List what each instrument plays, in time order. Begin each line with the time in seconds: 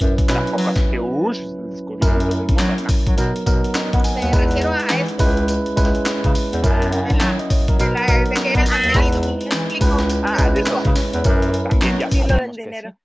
Already playing: tine electric piano F#3 C#4 E4 B4
0.00 bass clarinet F#2, kick, closed hi-hat
0.18 kick, closed hi-hat
0.28 bass clarinet B2, tine electric piano F#3 C#4 E4 B4, snare, clap, closed hi-hat
0.47 closed hi-hat
0.57 bass clarinet F#3, open hi-hat
0.76 kick, snare, closed hi-hat
2.01 bass clarinet F#2, tine electric piano F#3 C#4 E4 A#4, kick, closed hi-hat, tambourine
2.20 closed hi-hat
2.31 closed hi-hat
2.49 kick, closed hi-hat
2.59 bass clarinet F#3, snare, clap, closed hi-hat, tambourine
2.78 closed hi-hat
2.89 bass clarinet F#3, kick, open hi-hat, tambourine
3.07 bass clarinet F#3, kick, closed hi-hat
3.17 bass clarinet B2, tine electric piano F#3 B3 D#4 A#4, closed hi-hat, tambourine
3.35 bass clarinet B2, closed hi-hat
3.46 bass clarinet B2, tine electric piano F#3 B3 D#4 A#4, kick, closed hi-hat, tambourine
3.64 closed hi-hat
3.75 tine electric piano D#5, snare, clap, closed hi-hat, tambourine
3.93 bass clarinet B3, tine electric piano F#5, kick, closed hi-hat
4.04 tine electric piano G#5, open hi-hat, tambourine
4.22 bass clarinet D#2, tine electric piano F#5, closed hi-hat
4.32 bass clarinet E2, tine electric piano G#3 D#4 E4 B4, kick, closed hi-hat, tambourine
4.51 closed hi-hat
4.61 closed hi-hat
4.80 closed hi-hat
4.90 bass clarinet E3, snare, clap, closed hi-hat, tambourine
5.08 closed hi-hat
5.19 bass clarinet C#2, tine electric piano G#3 C#4 E4 B4, kick, open hi-hat, tambourine
5.37 closed hi-hat
5.48 closed hi-hat, tambourine
5.66 bass clarinet C#2, closed hi-hat
5.76 bass clarinet C#2, tine electric piano G#3 C#4 E4 B4, kick, closed hi-hat, tambourine
5.95 closed hi-hat
6.06 snare, clap, closed hi-hat, tambourine
6.24 bass clarinet C#3, kick, closed hi-hat
6.35 open hi-hat, tambourine
6.53 bass clarinet E2, closed hi-hat
6.63 bass clarinet F#2, tine electric piano F#3 C#4 E4 A#4, kick, closed hi-hat, tambourine
6.82 closed hi-hat
6.92 tine electric piano F#5, closed hi-hat
7.10 kick, closed hi-hat
7.21 bass clarinet F#3, tine electric piano E5, snare, clap, closed hi-hat, tambourine
7.39 tine electric piano D#5, closed hi-hat
7.50 bass clarinet F#3, tine electric piano C#5, kick, open hi-hat, tambourine
7.68 bass clarinet F#3, tine electric piano A#4, kick, closed hi-hat
7.79 bass clarinet B2, tine electric piano F#3 B3 D#4 A#4, closed hi-hat, tambourine
7.97 bass clarinet B2, closed hi-hat
8.08 bass clarinet B2, tine electric piano F#3 B3 D#4 A#4, kick, closed hi-hat, tambourine
8.26 closed hi-hat
8.36 snare, clap, closed hi-hat, tambourine
8.55 bass clarinet B3, kick, closed hi-hat
8.66 open hi-hat, tambourine
8.83 bass clarinet D#2, closed hi-hat
8.94 bass clarinet E2, tine electric piano G#3 D#4 E4 B4, kick, closed hi-hat, tambourine
9.12 closed hi-hat
9.23 closed hi-hat
9.41 closed hi-hat
9.51 bass clarinet E3, snare, clap, closed hi-hat, tambourine
9.70 closed hi-hat
9.80 bass clarinet C#2, tine electric piano G#3 C#4 D#4 B4, kick, open hi-hat, tambourine
9.88 tine electric piano E4
9.99 snare, closed hi-hat
10.09 closed hi-hat, tambourine
10.27 bass clarinet C#2, closed hi-hat
10.38 bass clarinet C#2, tine electric piano G#3 C#4 E4 B4, kick, closed hi-hat, tambourine
10.56 closed hi-hat
10.66 tine electric piano E5, snare, clap, closed hi-hat, tambourine
10.85 bass clarinet C#3, kick, closed hi-hat
10.96 tine electric piano C#5, snare, open hi-hat, tambourine
11.13 bass clarinet E2, tine electric piano B4, closed hi-hat
11.24 bass clarinet F#2, tine electric piano F#3 C#4 E4 A#4, kick, closed hi-hat, tambourine
11.42 closed hi-hat
11.54 closed hi-hat
11.71 kick, closed hi-hat
11.82 bass clarinet F#3, snare, clap, closed hi-hat, tambourine
12.00 closed hi-hat
12.11 bass clarinet F#3, kick, open hi-hat, tambourine
12.29 bass clarinet F#3, kick, closed hi-hat